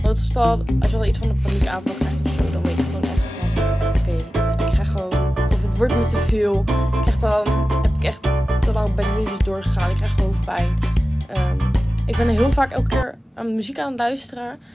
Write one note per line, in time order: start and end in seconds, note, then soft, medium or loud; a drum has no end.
0.06 0.65 A1 medium
0.06 kick loud
0.06 closed hi-hat medium
0.30 closed hi-hat medium
0.44 0.62 E3 medium
0.44 closed hi-hat medium
0.69 0.83 B1 medium
0.69 0.79 C3 medium
0.69 closed hi-hat soft
0.83 1.19 A1 medium
0.83 kick medium
0.83 cross-stick loud
0.83 closed hi-hat medium
1.08 kick medium
1.08 closed hi-hat medium
1.23 1.59 C2 medium
1.23 closed hi-hat medium
1.47 cross-stick medium
1.47 closed hi-hat soft
1.61 kick loud
1.61 snare medium
1.86 snare medium
2.01 2.36 D2 loud
2.01 snare medium
2.26 snare medium
2.39 3.14 E2 medium
2.39 2.56 D3 medium
2.39 kick loud
2.39 snare medium
2.65 snare medium
2.78 2.95 C3 medium
2.78 snare loud
3.03 snare medium
3.17 kick loud
3.17 crash medium
3.42 3.56 A1 medium
3.42 closed hi-hat soft
3.57 3.92 G1 medium
3.57 3.70 E4 medium
3.57 3.70 A4 medium
3.57 3.70 C5 medium
3.57 3.70 E5 medium
3.57 closed hi-hat medium
3.81 3.88 E4 medium
3.81 3.87 A4 medium
3.81 3.87 C5 medium
3.81 3.87 E5 medium
3.95 4.18 A1 loud
3.95 kick loud
3.95 cross-stick loud
3.95 closed hi-hat medium
4.20 closed hi-hat medium
4.34 4.70 A1 medium
4.34 4.48 E4 medium
4.34 4.48 A4 medium
4.34 4.48 C5 medium
4.34 4.48 E5 loud
4.34 closed hi-hat medium
4.59 4.66 E4 medium
4.59 4.65 A4 medium
4.59 4.65 C5 medium
4.59 4.65 E5 medium
4.59 cross-stick medium
4.73 4.96 D2 loud
4.73 kick loud
4.73 closed hi-hat medium
4.98 closed hi-hat medium
5.12 5.35 C2 medium
5.12 5.25 D4 medium
5.12 5.26 F#4 medium
5.12 5.26 A4 medium
5.12 5.26 D5 medium
5.12 closed hi-hat medium
5.36 5.50 B1 medium
5.36 5.43 D4 medium
5.36 5.43 F#4 medium
5.36 5.43 A4 medium
5.36 5.43 D5 medium
5.36 closed hi-hat soft
5.51 5.87 A1 medium
5.51 kick loud
5.51 cross-stick loud
5.51 closed hi-hat loud
5.75 closed hi-hat soft
5.90 6.26 E1 medium
5.90 6.03 D4 medium
5.90 6.03 F#4 medium
5.90 6.04 A4 medium
5.90 6.04 D5 medium
5.90 open hi-hat medium
6.14 6.21 D4 medium
6.14 6.21 F#4 medium
6.14 6.21 A4 medium
6.14 6.21 D5 medium
6.29 kick loud
6.29 closed hi-hat medium
6.54 6.67 A1 medium
6.54 closed hi-hat soft
6.68 7.04 B1 medium
6.68 6.81 C4 loud
6.68 6.82 E4 medium
6.68 6.82 A4 loud
6.68 6.82 C5 loud
6.68 closed hi-hat medium
6.93 7.00 C4 soft
6.93 6.99 E4 soft
6.93 6.99 A4 soft
6.93 6.99 C5 medium
7.07 7.29 C2 medium
7.07 kick loud
7.07 cross-stick loud
7.07 closed hi-hat loud
7.31 closed hi-hat medium
7.46 7.82 C2 medium
7.46 7.59 C4 medium
7.46 7.59 E4 medium
7.46 7.60 A4 medium
7.46 7.60 C5 medium
7.46 closed hi-hat medium
7.70 7.77 C4 medium
7.70 7.77 E4 medium
7.70 7.77 A4 medium
7.70 7.77 C5 medium
7.70 cross-stick medium
7.70 closed hi-hat soft
7.85 8.07 D2 loud
7.85 kick loud
7.85 closed hi-hat medium
8.09 closed hi-hat medium
8.24 8.47 C2 loud
8.24 8.37 D4 medium
8.24 8.37 F#4 medium
8.24 8.38 A4 medium
8.24 8.38 D5 medium
8.24 closed hi-hat medium
8.48 8.62 B1 medium
8.48 8.55 D4 medium
8.48 8.55 F#4 soft
8.48 8.55 A4 medium
8.48 8.55 D5 medium
8.63 9.22 A1 medium
8.63 kick loud
8.63 cross-stick loud
8.63 closed hi-hat loud
8.86 closed hi-hat soft
9.01 9.15 D4 medium
9.01 9.16 F#4 medium
9.01 9.16 A4 medium
9.01 9.16 D5 medium
9.01 open hi-hat medium
9.26 9.33 D4 medium
9.26 9.33 F#4 medium
9.26 9.33 A4 medium
9.26 9.33 D5 medium
9.26 cross-stick medium
9.26 closed hi-hat soft
9.40 kick loud
9.40 closed hi-hat medium
9.65 9.79 A1 medium
9.65 closed hi-hat soft
9.80 10.16 G1 medium
9.80 9.93 C4 medium
9.80 9.93 E4 medium
9.80 9.94 A4 medium
9.80 9.94 C5 loud
9.80 closed hi-hat medium
10.04 10.11 C4 soft
10.04 10.11 E4 medium
10.04 10.11 A4 medium
10.04 10.10 C5 medium
10.04 closed hi-hat soft
10.18 10.41 A1 loud
10.18 kick loud
10.18 cross-stick loud
10.18 closed hi-hat loud
10.43 closed hi-hat medium
10.57 10.94 A1 loud
10.57 10.71 C4 medium
10.57 10.71 E4 medium
10.57 10.71 A4 medium
10.57 10.71 C5 medium
10.57 closed hi-hat medium
10.82 10.89 C4 medium
10.82 10.89 E4 medium
10.82 10.88 A4 medium
10.82 10.88 C5 medium
10.82 cross-stick medium
10.96 11.19 D2 loud
10.96 kick loud
10.96 closed hi-hat medium
11.21 closed hi-hat medium
11.35 11.58 C2 medium
11.35 11.49 D4 medium
11.35 11.49 F#4 medium
11.35 11.49 A4 medium
11.35 11.49 D5 medium
11.35 closed hi-hat medium
11.60 11.74 B1 medium
11.60 11.67 D4 medium
11.60 11.67 F#4 medium
11.60 11.66 A4 medium
11.60 11.66 D5 medium
11.60 closed hi-hat soft
11.75 12.11 A1 medium
11.75 kick loud
11.75 cross-stick loud
11.75 closed hi-hat loud
11.98 closed hi-hat soft
12.13 12.50 E1 loud
12.13 12.27 D4 medium
12.13 12.27 F#4 loud
12.13 12.27 A4 medium
12.13 12.27 D5 medium
12.13 open hi-hat medium
12.38 12.45 D4 medium
12.38 12.45 F#4 medium
12.38 12.44 A4 medium
12.38 12.44 D5 medium
12.52 kick loud
12.52 closed hi-hat medium
12.77 12.91 A1 medium
12.77 closed hi-hat soft
12.92 13.03 B1 medium
12.92 13.03 C4 medium
12.92 13.03 E4 medium
12.92 13.03 A4 medium
12.92 13.03 C5 loud
12.92 closed hi-hat medium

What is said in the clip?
Want stel, als je al iets van een paniekaanval krijgt of zo, dan weet je gewoon echt van, oké, ik ga gewoon, of het wordt me te veel. Ik krijg dan, heb ik echt te lang ben ik weer doorgegaan. Ik krijg hoofdpijn. Ehm, ik ben heel vaak elke keer aan muziek aan het luisteren.